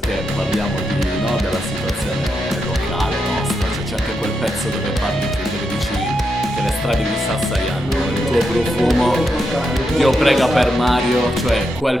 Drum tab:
CC |x-x-x-x-x-x-x-x-|x-x-x-x-x-x-x-x-|x-x-x-x-x-x-x-x-|x-x-x-x-x-x-x-x-|
SD |----o-------o---|----o-------o---|----o-------o---|----o-------o---|
BD |o-------o--o---o|o-o---o-o----o--|o-------o--o---o|o-o---o-o----o--|

CC |x-x-x-x-x-x-x-x-|x-x-x-x-x-x-x-x-|
SD |----o-------o---|----o-------o---|
BD |o-------o--o---o|o-o---o-o----o--|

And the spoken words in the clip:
che parliamo di, no, della situazione locale nostra, cioè c'è anche quel pezzo dove parli, che- dove dici che le strade di Sassari hanno il tuo profumo. Il contrario, Dio prega per. Mario, cioè quel